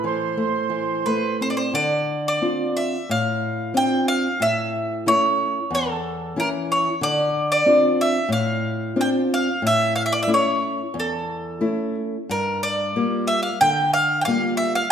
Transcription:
Already playing: A2 A4
0.04 E3 C5
0.37 A3
0.70 E3
1.06 A3 B4
1.41 C4 C5
1.50 D5
1.57 C5
1.74 D3 D5
2.28 D5
2.42 C4 D4 F4
2.77 E5
3.09 A2 F5
3.74 C4 D4 F4 G5
4.08 F5
4.40 A2 E5
5.06 A3 C#4 E4 C#5
5.71 E2
5.75 A4
6.36 E3 C#4 E4 A#4
6.72 C#5
7.01 D3 D5
7.52 D5
7.66 C4 D4 F4
8.01 E5
8.29 A2 F5
8.96 C4 D4 F4
9.01 G5
9.34 F5
9.62 A2
9.67 E5
9.96 F5
10.06 E5
10.13 D5
10.23 E5
10.27 A3 C#4 E4
10.34 C#5
10.94 E2
11.00 A4
11.61 A3 C#4 E4
12.29 G2 A#4
12.63 D5
12.96 G3 A#3 F4
13.27 E5
13.43 F5
13.61 D3 G5
13.94 F5
14.21 F5 G5
14.28 G3 A#3 F4
14.57 E5
14.75 F5

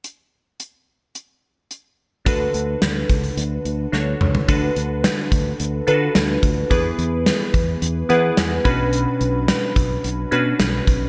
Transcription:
0.04 closed hi-hat
0.60 closed hi-hat
1.15 closed hi-hat
1.71 closed hi-hat
2.25 D2 D3 D4 F#4 A4 B4, kick, closed hi-hat
2.54 D2, closed hi-hat
2.82 D2, snare, closed hi-hat
3.10 C#2, kick, closed hi-hat
3.24 closed hi-hat
3.37 D2, closed hi-hat
3.65 D2, closed hi-hat
3.92 D2 D4 F#4 A4 C#5, snare
4.21 C#2, mid tom
4.35 floor tom
4.48 D2 D3 D4 F#4 A4 B4, kick, closed hi-hat
4.76 D2, closed hi-hat
5.04 snare, closed hi-hat
5.32 D2, kick, closed hi-hat
5.60 D2, closed hi-hat
5.87 D3 D4 F4 A4 B4, closed hi-hat
5.94 F#4
6.15 D2, snare, closed hi-hat
6.43 D2, kick, closed hi-hat
6.70 E2 E3 B3 E4 G#4 B4, kick, closed hi-hat
6.98 E2, closed hi-hat
7.26 snare, closed hi-hat
7.54 E2, kick, closed hi-hat
7.82 E2, closed hi-hat
8.09 E3 B3 E4 G#4 B4 F#5, closed hi-hat
8.37 E2 G#5, snare, closed hi-hat
8.65 B1 B2 C#4 D4 F#4 B4 B5, kick, closed hi-hat
8.93 closed hi-hat
9.21 B1, closed hi-hat
9.48 snare, closed hi-hat
9.76 B1, kick, closed hi-hat
10.04 B1, closed hi-hat
10.31 B2 C#4 D4 F#4 B4, closed hi-hat
10.60 B1, snare, closed hi-hat
10.87 B1, kick, closed hi-hat

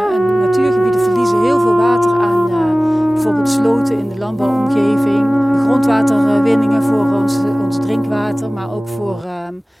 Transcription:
Already playing: G#4
0.11 A#2 F#4
1.15 F4
2.48 E4
2.66 D#4
3.23 D4
3.42 C#4
4.36 C4
4.69 C#4

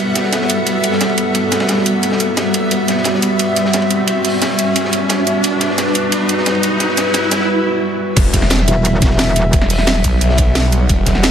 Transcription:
Already playing: G3 B3 F#4 E5 F#5, riser
0.00 A4
0.15 snare, closed hi-hat, ride
0.23 snare
0.33 snare, closed hi-hat, ride
0.42 snare
0.50 closed hi-hat, ride
0.66 closed hi-hat, ride
0.84 closed hi-hat, ride
0.92 snare
1.01 snare, closed hi-hat, ride
1.09 ride
1.18 closed hi-hat, ride
1.35 closed hi-hat, ride
1.52 snare, closed hi-hat, ride
1.60 snare, ride
1.68 snare, closed hi-hat, ride
1.78 snare
1.86 closed hi-hat, ride
2.03 closed hi-hat, ride
2.12 snare
2.20 closed hi-hat, ride
2.37 snare, closed hi-hat, ride
2.54 closed hi-hat, ride
2.71 E5, closed hi-hat, ride
2.88 snare, closed hi-hat, ride
2.97 snare
3.04 snare, closed hi-hat, ride
3.14 snare
3.22 closed hi-hat, ride
3.39 closed hi-hat, ride
3.56 closed hi-hat, ride
3.65 snare
3.73 snare, closed hi-hat, ride
3.82 ride
3.90 closed hi-hat, ride
4.07 closed hi-hat, ride
4.25 closed hi-hat, open hi-hat
4.42 snare, closed hi-hat, ride
4.51 snare
4.59 closed hi-hat, ride
4.76 closed hi-hat, ride
4.85 snare
4.93 closed hi-hat, ride
5.09 snare, closed hi-hat, ride
5.27 closed hi-hat, ride
5.44 B4, closed hi-hat, ride
5.60 snare, closed hi-hat, ride
5.70 snare
5.78 snare, closed hi-hat, ride
5.87 snare
5.95 closed hi-hat, ride
6.12 closed hi-hat, ride
6.29 closed hi-hat, ride
6.38 snare
6.46 snare, closed hi-hat, ride
6.55 ride
6.63 closed hi-hat, ride
6.80 snare, closed hi-hat, ride
6.88 snare
6.97 snare, closed hi-hat, ride
7.06 snare
7.14 snare, closed hi-hat, ride
7.22 snare
7.31 snare, closed hi-hat, ride
7.40 snare
8.16 E1 F#3 G3 E5, kick, closed hi-hat, crash, ride, impact
8.33 kick, snare, closed hi-hat, ride
8.42 snare
8.50 snare, closed hi-hat, ride
8.59 snare
8.68 E1 F#5, closed hi-hat, ride
8.85 closed hi-hat, ride
9.02 kick, snare, closed hi-hat, ride
9.11 snare
9.19 snare, closed hi-hat, ride
9.27 ride
9.36 snare, closed hi-hat, ride
9.53 E1, kick, closed hi-hat, ride
9.62 snare
9.70 closed hi-hat, open hi-hat
9.79 snare
9.87 snare, closed hi-hat, ride
9.95 snare
10.04 B1, kick, closed hi-hat, ride
10.21 closed hi-hat, ride
10.29 snare
10.38 kick, closed hi-hat, ride
10.55 snare, closed hi-hat, ride
10.72 closed hi-hat, ride
10.89 E1 A4, kick, closed hi-hat, ride
11.06 kick, snare, closed hi-hat, ride
11.15 snare
11.23 snare, closed hi-hat, ride

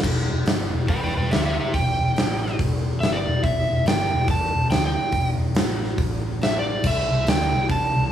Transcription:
0.03 E1, kick, crash
0.31 E1
0.46 G1, snare, open hi-hat
0.62 snare
0.72 E1
0.88 E2 B4 G5, kick, open hi-hat
1.03 B4 G5
1.15 E1 B4 G5
1.31 D2 G4 E5, snare, open hi-hat
1.45 G4 E5
1.59 G4 E5, muted fingered electric bass stroke
1.74 E1 G5, kick, open hi-hat
1.99 E1
2.16 A1, snare, open hi-hat
2.32 snare
2.46 snare
2.59 E1, kick, open hi-hat
3.00 G1 E5, snare, open hi-hat
3.13 D5
3.27 E1
3.43 E1 E5, kick, open hi-hat
3.71 E1
3.86 G1 G5, snare, open hi-hat
4.13 E1
4.28 E2 A5, kick, open hi-hat
4.54 E1
4.68 D2 G5, open hi-hat
4.72 snare
4.87 G5
4.96 muted fingered electric bass stroke
5.12 E1, kick, open hi-hat
5.38 E1
5.55 A1, snare, open hi-hat
5.84 snare
5.98 A1, kick, open hi-hat
6.41 E5, snare, open hi-hat
6.59 D5
6.83 C2 E5, kick, crash
7.12 C2
7.27 D2 G5, snare, open hi-hat
7.42 snare
7.53 C2
7.70 C3 A5, kick, open hi-hat
7.95 C2

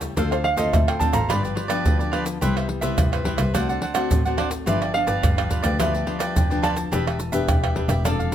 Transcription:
Already playing: C#3 G3 A3 E4
0.01 muted cavaquinho stroke, pandeiro, shaker
0.16 D2 D3 A3 C4 D4 F4 A4 C5 F5, pandeiro, shaker, surdo
0.31 A4 C5 F5, pandeiro, tamborim, shaker
0.44 F5, muted cavaquinho stroke, pandeiro
0.57 D2 A3 C4 F4 A4 C5 D#5 F5, pandeiro, shaker
0.73 D2 A2 E5, pandeiro, tamborim, shaker, surdo
0.87 A4 C5 F5 G5, pandeiro, tamborim, shaker
0.99 A3 C4 D4 F4 A4 C5 F5 A5, pandeiro, shaker, surdo
1.13 G#1 A4 C5 F5 A#5, pandeiro, tamborim, shaker
1.29 G1 G2 F3 B3 D4 F4 G4 B4 D5 B5, pandeiro, tamborim, shaker, surdo
1.43 G4 B4 D5, pandeiro, shaker
1.55 F4 G4 B4 D5, pandeiro
1.68 F3 B3 D4 G4 B4 D5, pandeiro, tamborim, shaker
1.85 D2 D3, pandeiro, shaker, surdo
1.99 G4 B4 D5, pandeiro, shaker
2.12 F3 B3 D4 F4 G4 B4 D5, pandeiro, tamborim
2.25 muted cavaquinho stroke, pandeiro, shaker
2.41 C2 C3 G3 B3 E4 G4 B4 C5 E5, pandeiro, shaker, surdo
2.56 B4 C5 E5, pandeiro, tamborim, shaker
2.69 muted cavaquinho stroke, pandeiro
2.81 C2 G3 B3 E4 B4 C5 E5, pandeiro, shaker
2.98 C2 G2, pandeiro, tamborim, shaker, surdo
3.12 B4 C5 E5, pandeiro, tamborim, shaker
3.24 G3 B3 E4 G4 B4 C5 E5, pandeiro
3.37 C2 B4 C5 E5, pandeiro, tamborim, shaker
3.54 D2 D3 A3 C4 D4 F#4 C5 D5 F#5, pandeiro, tamborim, shaker, surdo
3.69 C5 D5 F#5, pandeiro, shaker
3.81 D4 C5 D5 F#5, pandeiro
3.94 A3 C4 F#4 C5 D5 F#5, pandeiro, tamborim, shaker
4.11 A1 A2, pandeiro, shaker, surdo
4.25 A3 C4 F#4 C5 D5 F#5, pandeiro, shaker
4.37 D4 C5 D5 F#5, pandeiro, tamborim
4.50 muted cavaquinho stroke, pandeiro, shaker
4.66 G1 G2 F3 B3 D4 F4 G4 B4 D5 E5, pandeiro, shaker, surdo
4.81 G4 B4 D5, pandeiro, tamborim, shaker
4.93 F3 B3 D4 F5, muted cavaquinho stroke, pandeiro
5.07 G1 G4 B4 D5, pandeiro, shaker
5.23 G1 D3, pandeiro, tamborim, shaker, surdo
5.37 F3 B3 D4 G4 B4 D5, pandeiro, tamborim, shaker
5.50 F4 G4 B4 D5, pandeiro, shaker, surdo
5.62 D2 F3 B3 D4 G4 B4 D5, pandeiro, tamborim, shaker
5.79 D2 G2 F3 B3 D4 F4 G4 B4 D5 E5, pandeiro, tamborim, shaker, surdo
5.93 G4 B4 D5, pandeiro, shaker
6.06 F3 B3 D4 F4 G4 B4 D5, pandeiro
6.19 G4 B4 D5, pandeiro, tamborim, shaker
6.36 F1 D3 G5, pandeiro, shaker, surdo
6.50 F3 B3 D4 G4 B4 D5, pandeiro, shaker
6.63 F4 G4 B4 D5 A5, pandeiro, tamborim, shaker
6.76 muted cavaquinho stroke, pandeiro, shaker
6.91 E1 E3 B3 D4 G4 B4 E5, pandeiro, shaker, surdo
7.07 G4 B4 E5, pandeiro, tamborim, shaker
7.19 muted cavaquinho stroke, pandeiro, shaker
7.32 E1 B3 D4 G4 B4 E5, pandeiro, shaker
7.48 E1 G5, pandeiro, tamborim, shaker, surdo
7.63 G4 B4 E5, pandeiro, tamborim, shaker
7.75 B3 D4 G4 B4 E5, pandeiro
7.88 E1 G4 B4 E5, pandeiro, tamborim, shaker
8.05 F1 F3 C4 D4 A4 D5 F5, pandeiro, tamborim, shaker, surdo
8.19 A4 D5 F5, pandeiro, shaker

